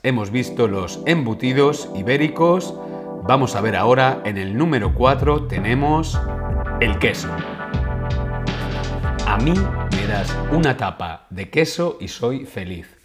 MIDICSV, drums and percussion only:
0, 0, Header, 1, 2, 480
1, 0, Start_track
1, 0, Tempo, 722892
1, 1303, Time_signature, 4, 2, 24, 8
1, 7068, End_track
2, 0, Start_track
2, 0, Title_t, "Drums"
2, 3212, Note_on_c, 9, 42, 77
2, 3216, Note_on_c, 9, 36, 101
2, 3278, Note_off_c, 9, 42, 0
2, 3283, Note_off_c, 9, 36, 0
2, 3363, Note_on_c, 9, 38, 40
2, 3429, Note_off_c, 9, 38, 0
2, 3455, Note_on_c, 9, 42, 61
2, 3457, Note_on_c, 9, 36, 83
2, 3521, Note_off_c, 9, 42, 0
2, 3524, Note_off_c, 9, 36, 0
2, 3694, Note_on_c, 9, 42, 77
2, 3701, Note_on_c, 9, 38, 102
2, 3760, Note_off_c, 9, 42, 0
2, 3767, Note_off_c, 9, 38, 0
2, 3838, Note_on_c, 9, 38, 38
2, 3905, Note_off_c, 9, 38, 0
2, 3935, Note_on_c, 9, 42, 68
2, 4001, Note_off_c, 9, 42, 0
2, 4074, Note_on_c, 9, 36, 83
2, 4140, Note_off_c, 9, 36, 0
2, 4176, Note_on_c, 9, 42, 73
2, 4242, Note_off_c, 9, 42, 0
2, 4314, Note_on_c, 9, 36, 80
2, 4380, Note_off_c, 9, 36, 0
2, 4416, Note_on_c, 9, 42, 58
2, 4482, Note_off_c, 9, 42, 0
2, 4554, Note_on_c, 9, 42, 36
2, 4621, Note_off_c, 9, 42, 0
2, 4657, Note_on_c, 9, 42, 74
2, 4665, Note_on_c, 9, 38, 102
2, 4724, Note_off_c, 9, 42, 0
2, 4731, Note_off_c, 9, 38, 0
2, 4795, Note_on_c, 9, 42, 36
2, 4861, Note_off_c, 9, 42, 0
2, 4899, Note_on_c, 9, 42, 62
2, 4907, Note_on_c, 9, 38, 48
2, 4966, Note_off_c, 9, 42, 0
2, 4973, Note_off_c, 9, 38, 0
2, 5137, Note_on_c, 9, 36, 102
2, 5137, Note_on_c, 9, 42, 83
2, 5204, Note_off_c, 9, 36, 0
2, 5204, Note_off_c, 9, 42, 0
2, 5379, Note_on_c, 9, 36, 85
2, 5381, Note_on_c, 9, 42, 62
2, 5445, Note_off_c, 9, 36, 0
2, 5448, Note_off_c, 9, 42, 0
2, 5624, Note_on_c, 9, 42, 79
2, 5631, Note_on_c, 9, 38, 104
2, 5690, Note_off_c, 9, 42, 0
2, 5697, Note_off_c, 9, 38, 0
2, 5773, Note_on_c, 9, 38, 40
2, 5839, Note_off_c, 9, 38, 0
2, 5866, Note_on_c, 9, 42, 65
2, 5933, Note_off_c, 9, 42, 0
2, 5998, Note_on_c, 9, 36, 90
2, 6065, Note_off_c, 9, 36, 0
2, 6102, Note_on_c, 9, 42, 80
2, 6169, Note_off_c, 9, 42, 0
2, 6240, Note_on_c, 9, 42, 41
2, 6306, Note_off_c, 9, 42, 0
2, 6341, Note_on_c, 9, 36, 92
2, 6343, Note_on_c, 9, 42, 59
2, 6407, Note_off_c, 9, 36, 0
2, 6409, Note_off_c, 9, 42, 0
2, 6584, Note_on_c, 9, 42, 79
2, 6592, Note_on_c, 9, 38, 104
2, 6651, Note_off_c, 9, 42, 0
2, 6658, Note_off_c, 9, 38, 0
2, 6728, Note_on_c, 9, 38, 37
2, 6795, Note_off_c, 9, 38, 0
2, 6823, Note_on_c, 9, 42, 63
2, 6889, Note_off_c, 9, 42, 0
2, 7068, End_track
0, 0, End_of_file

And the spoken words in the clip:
Hemos visto los embutidos ibéricos. Vamos a ver ahora en el número 4 tenemos el queso. A mí me das una tapa de queso y soy feliz.